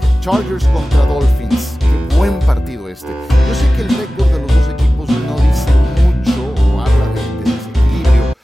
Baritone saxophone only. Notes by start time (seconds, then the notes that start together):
0.32 B2
0.62 A2
0.92 D2
1.82 E2
2.11 D2
3.01 D2
3.30 C3
5.08 B2
5.38 A2
5.68 G2
6.56 G2
6.85 E2
7.75 E2
8.04 C3